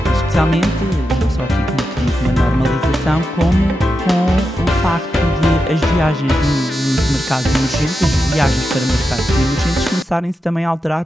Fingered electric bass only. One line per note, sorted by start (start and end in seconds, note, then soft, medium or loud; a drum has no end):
0.05 0.39 G1 loud
0.64 0.84 A1 medium
1.11 1.18 C2 medium
1.21 1.34 D2 medium
1.50 1.63 G2 medium
1.79 muted fingered electric bass stroke soft
1.97 2.05 D2 loud
2.26 2.34 G#1 medium
2.37 2.70 A1 loud
2.94 3.15 C2 medium
3.41 3.49 D2 medium
3.52 3.65 E2 medium
3.80 3.94 A2 loud
4.10 muted fingered electric bass stroke soft
4.28 4.36 D2 medium
4.57 4.64 F#1 medium
4.67 4.88 G1 loud
5.14 5.33 G1 loud
5.43 5.62 G1 loud
5.83 6.04 E1 loud
6.30 6.48 E1 loud
6.98 7.11 A1 loud
7.45 7.53 G1 medium
7.56 muted fingered electric bass stroke soft
7.74 7.82 A1 medium
8.03 8.10 C2 medium
8.13 8.26 E2 medium
8.42 8.55 A2 medium
8.90 8.97 A1 loud
9.00 9.13 F1 loud
9.18 9.26 F#1 medium
9.29 9.42 G1 loud
9.76 9.84 E1 medium